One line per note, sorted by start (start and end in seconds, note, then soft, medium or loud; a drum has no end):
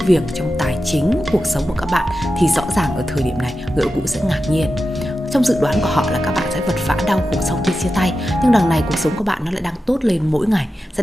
0.00 0.57 D#3 medium
0.00 0.57 A#3 medium
0.00 0.57 C#4 medium
0.00 0.58 F#4 medium
0.00 0.58 F5 medium
0.00 cross-stick medium
0.17 0.29 A#1 medium
0.28 closed hi-hat medium
0.33 0.65 C5 medium
0.49 0.61 D#2 medium
0.62 1.06 F2 medium
0.62 1.83 F3 medium
0.62 1.83 C4 medium
0.62 1.83 D#4 medium
0.62 1.84 G#4 medium
0.62 1.55 D#5 medium
0.62 kick medium
0.62 closed hi-hat medium
0.66 1.84 F5 medium
0.93 closed hi-hat medium
1.12 muted fretless electric bass stroke soft
1.12 kick medium
1.25 1.55 D#2 medium
1.25 cross-stick loud
1.25 closed hi-hat medium
1.59 1.74 D#2 medium
1.59 closed hi-hat medium
1.76 kick medium
1.86 1.91 A5 medium
1.86 closed hi-hat medium
1.93 2.24 A#5 loud
2.07 kick medium
2.22 2.50 F2 medium
2.22 2.86 F3 medium
2.22 2.86 C4 medium
2.22 2.86 D#4 medium
2.22 2.87 G#4 medium
2.22 2.87 F5 medium
2.22 2.83 G#5 medium
2.22 kick medium
2.22 closed hi-hat medium
2.40 closed hi-hat soft
2.53 cross-stick medium
2.53 closed hi-hat medium
2.71 2.84 F2 medium
2.71 kick medium
2.84 3.14 D#2 medium
2.84 4.06 D#3 medium
2.84 4.06 A#3 medium
2.84 4.07 C#4 medium
2.84 closed hi-hat medium
2.88 4.07 F#4 medium
2.88 2.94 E5 medium
2.88 3.20 F5 medium
2.95 4.11 D#5 medium
3.17 3.46 D#2 medium
3.17 kick medium
3.17 closed hi-hat medium
3.22 3.80 F#5 medium
3.49 closed hi-hat medium
3.68 4.09 C2 medium
3.68 kick medium
3.81 cross-stick medium
3.81 closed hi-hat medium
3.85 4.07 F5 medium
4.10 4.15 D5 medium
4.14 4.42 C#2 medium
4.14 5.39 D#5 medium
4.14 closed hi-hat medium
4.31 kick medium
4.44 4.63 C#2 medium
4.44 4.75 C#3 medium
4.44 4.76 G#3 medium
4.44 4.76 C4 medium
4.44 4.76 F4 medium
4.44 closed hi-hat medium
4.48 4.77 D#5 medium
4.63 4.76 C2 medium
4.63 kick medium
4.77 5.67 C#3 medium
4.77 5.67 G#3 medium
4.77 5.68 C4 medium
4.77 5.68 F4 medium
4.77 5.69 D#5 medium
4.77 kick medium
4.77 closed hi-hat medium
4.95 5.08 D#2 medium
4.95 closed hi-hat soft
5.45 6.41 D#5 medium
5.72 6.30 F1 loud
5.72 7.61 C3 medium
5.72 7.94 D#3 medium
5.72 6.93 F3 medium
5.72 7.94 G#3 medium
5.72 7.61 G#3 medium
5.72 6.94 C4 medium
5.72 9.20 D#4 medium
5.72 7.61 D#4 medium
5.72 6.94 D#4 medium
5.72 6.94 G#4 medium
5.72 6.95 F5 medium
5.72 kick loud
5.72 closed hi-hat medium
5.72 crash medium
6.04 closed hi-hat medium
6.36 finger snap medium
6.36 snare loud
6.36 closed hi-hat medium
6.41 7.04 C5 medium
6.56 muted fretless electric bass stroke soft
6.69 6.98 G#1 loud
6.69 closed hi-hat medium
6.87 kick loud
6.99 closed hi-hat medium
7.04 7.35 D#5 loud
7.18 kick loud
7.32 7.61 C2 loud
7.32 7.97 F3 medium
7.32 7.97 C4 medium
7.32 7.98 D#4 medium
7.32 7.98 G#4 medium
7.32 8.00 F5 medium
7.32 7.42 G5 medium
7.32 kick medium
7.32 closed hi-hat medium
7.43 8.01 G#5 medium
7.65 finger snap medium
7.65 snare loud
7.65 closed hi-hat medium
7.82 kick medium
7.94 8.25 D#2 loud
7.94 9.20 C#3 medium
7.94 9.20 D#3 medium
7.94 9.17 D#3 medium
7.94 9.20 F3 medium
7.94 9.20 A#3 medium
7.94 9.17 A#3 medium
7.94 closed hi-hat medium
7.99 9.18 F#3 medium
7.99 9.18 C#4 medium
7.99 9.18 D#5 medium
7.99 8.28 F#5 loud
8.28 8.85 D#2 loud
8.28 8.62 G#5 loud
8.28 kick medium
8.28 closed hi-hat medium
8.59 8.79 F#5 loud
8.59 closed hi-hat medium
8.78 9.20 F5 medium
8.78 kick medium
8.91 finger snap medium
8.91 snare loud
8.91 closed hi-hat medium